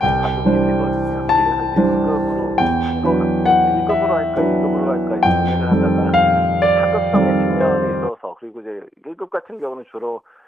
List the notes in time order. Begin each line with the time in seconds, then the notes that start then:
0.01 C2 G5
0.45 E3 G3 D4 C5
1.29 A5
1.76 E3 G3 D4 C5
2.58 E2 G5
3.04 E3 F#3 D4 B4
3.46 F#5
3.89 E5
4.37 E3 F#3 D4 B4
5.23 F2 G5
5.71 D#3 G3 C4 A4
6.14 F5
6.62 D5
7.14 D#3 G3 C4 A4
7.61 C5